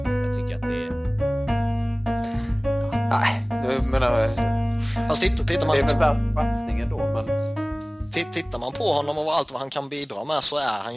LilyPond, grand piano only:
\new Staff \with { instrumentName = "Grand piano" } { \time 5/8 \key gis \minor \tempo 4 = 104 b4 b4 cis'8 | ais4 ais4 cis'8 | ais4 ais4 cis'8 | ais4 ais4 cis'8 |
ais4 ais4 cis'8 | cis'8 dis'4 fis'4 | cis'8 dis'4 fis'4 | }